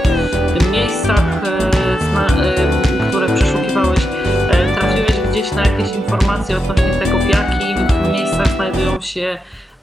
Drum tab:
HH |x-xx--xxxxxx--ox|xxxx--xxxxxx-xox|xxxx--xxxxxx-xox|xxxx-xxxxxxx--ox|
CP |----x-------x---|----x-------x---|----x-------x---|----x-------x---|
SD |----o-------o---|----o-------o---|----o-------o---|----o-------o---|
BD |o---o---o---o---|o---o---o---o---|o---o---o---o---|o---o---o---o---|